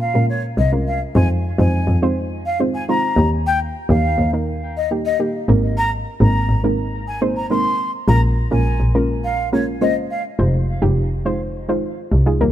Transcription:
0.00 F5
0.14 A#2 G#3 C#4 F4 A#4
0.29 C#5
0.58 C2 D#5
0.72 G#3 C#4 F4 A#4
0.87 F5
1.15 F2 G#3 C4 D#4 F4 C5 G#5
1.59 F2 G#3 C4 D#4 F4 C5 G#5
1.88 F2
2.02 G#3 C4 D#4 F4 C5
2.46 F5
2.60 G#3 C4 D#4 F4 C5
2.74 G#5
2.89 G#3 C4 D#4 F4 C5 A#5
3.17 D#2 A#3 D#4 G4
3.46 G5
3.90 D#2 A#3 D#4 G4 F5
4.19 D#2
4.33 A#3 D#4 A#4
4.77 D#5
4.91 A#3 D#4 G4
5.05 D#5
5.19 A#3 D#4 G4
5.48 G#1 G#3 A#3 C4 D#4 A#4
5.77 A#5
6.20 G#1 G#3 A#3 C4 D#4 A#4 A#5
6.50 G#1
6.63 G#3 A#3 C4 D#4 A#4
7.08 G#5
7.21 G#3 A#3 C4 D#4 C5
7.36 A#5
7.50 G#3 A#3 C4 D#4 A#4 C6
8.08 A#1 G#3 A#3 C#4 F4 A#4 A#5
8.51 A#1 G#3 A#3 C#4 F4 A#4 G#5
8.80 A#1
8.94 G#3 A#3 C#4 F4 A#4
9.24 F5
9.52 G#3 A#3 C#4 F4 A#4 C#5
9.81 G#3 A#3 C#4 F4 C5 D#5
10.10 F5
10.39 F1 G#3 D#4 F4 C5
10.82 F1 G#3 D#4 F4 G4
11.25 G#3 D#4 F4 C5
11.68 G#3 D#4 F4 C5
12.12 C2
12.26 G#3 D#4 F4 G#4
12.40 D#2 G3 A#3 D#4 A#4

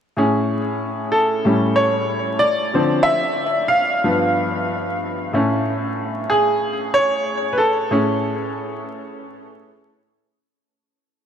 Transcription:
0.17 A2 C#4 G#4
1.12 A4
1.45 A2 G3 C#4
1.76 C#5
2.39 D5
2.74 D3 F3 C4
3.03 E5
3.68 F5
4.04 G2 F3 B3
5.33 A2 A3 C#4
6.30 G#4
6.94 C#5
7.53 B4
7.58 A4
7.91 A2 C#4 G#4

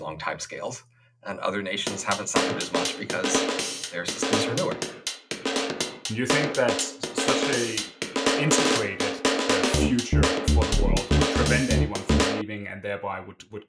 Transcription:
1.87 kick, closed hi-hat
2.11 closed hi-hat
2.36 snare, closed hi-hat
2.50 kick
2.61 closed hi-hat
2.75 snare
2.85 closed hi-hat
3.10 kick, closed hi-hat
3.24 snare
3.35 snare, closed hi-hat
3.49 snare
3.59 kick, open hi-hat
3.84 closed hi-hat
4.08 kick, closed hi-hat
4.22 snare
4.33 snare, closed hi-hat
4.58 closed hi-hat
4.72 kick
4.82 kick, closed hi-hat
5.07 closed hi-hat
5.31 kick, closed hi-hat
5.46 snare
5.56 snare, closed hi-hat
5.70 kick
5.80 kick, closed hi-hat
6.05 closed hi-hat
6.30 snare, closed hi-hat
6.44 kick
6.55 closed hi-hat
6.69 snare
6.79 closed hi-hat
7.03 kick, closed hi-hat
7.18 snare
7.28 snare, closed hi-hat
7.42 snare
7.53 kick, open hi-hat
7.78 closed hi-hat
8.02 kick, closed hi-hat
8.16 snare
8.26 snare, closed hi-hat
8.51 snare, closed hi-hat
8.58 snare, closed hi-hat
8.65 snare, closed hi-hat
8.71 snare, closed hi-hat
8.76 kick, closed hi-hat
9.00 snare, closed hi-hat
9.25 snare, closed hi-hat
9.39 snare
9.49 snare, closed hi-hat
9.63 snare, closed hi-hat
9.74 D2, kick, closed hi-hat
9.99 closed hi-hat
10.13 D2
10.23 snare, closed hi-hat
10.37 kick
10.48 D2, closed hi-hat
10.62 snare
10.72 D1, closed hi-hat
10.86 D1
10.97 kick, closed hi-hat
11.11 D2, snare
11.21 snare, closed hi-hat
11.36 D2, snare
11.46 D2, kick, open hi-hat
11.71 D2, closed hi-hat
11.95 kick, closed hi-hat
12.09 D2, snare
12.20 snare, closed hi-hat

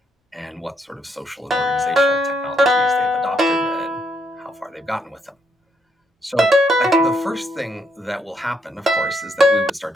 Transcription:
1.51 B3
1.96 C#4
2.58 C#4
2.66 B3
3.39 E3 E4
6.39 E5
6.52 C#5
6.70 B4
6.84 F#4
6.92 E3 E4
8.86 E5
9.40 C#5

